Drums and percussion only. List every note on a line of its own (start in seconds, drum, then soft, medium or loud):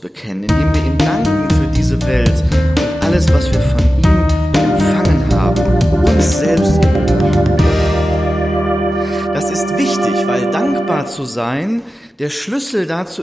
0.49 kick medium
0.49 closed hi-hat medium
0.74 snare soft
0.74 closed hi-hat soft
1.00 snare medium
1.00 closed hi-hat medium
1.25 closed hi-hat medium
1.50 kick medium
1.50 snare soft
1.50 closed hi-hat medium
1.75 closed hi-hat medium
2.01 closed hi-hat medium
2.26 kick medium
2.26 closed hi-hat medium
2.52 snare soft
2.52 closed hi-hat soft
2.77 snare medium
2.77 closed hi-hat medium
3.02 snare soft
3.02 closed hi-hat medium
3.27 kick medium
3.27 closed hi-hat medium
3.53 closed hi-hat medium
3.79 kick medium
3.79 snare soft
3.79 closed hi-hat soft
4.04 kick medium
4.04 closed hi-hat medium
4.29 closed hi-hat medium
4.54 snare loud
4.54 closed hi-hat medium
4.80 closed hi-hat medium
5.05 kick medium
5.05 closed hi-hat medium
5.31 closed hi-hat medium
5.56 closed hi-hat medium
5.81 kick medium
5.81 closed hi-hat medium
6.07 snare soft
6.07 closed hi-hat medium
6.19 snare soft
6.32 closed hi-hat medium
6.45 high tom medium
6.57 closed hi-hat medium
6.57 high tom medium
6.83 kick medium
6.83 closed hi-hat medium
6.83 mid tom medium
6.95 mid tom medium
7.08 closed hi-hat medium
7.20 floor tom medium
7.33 closed hi-hat soft
7.33 floor tom medium
7.46 floor tom medium
7.59 kick medium
7.59 crash medium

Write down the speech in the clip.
bekennen, indem wir ihm danken für diese Welt und alles, was wir von ihm empfangen haben, uns selbst inbegriffen. Das ist wichtig, weil dankbar zu sein der Schlüssel dazu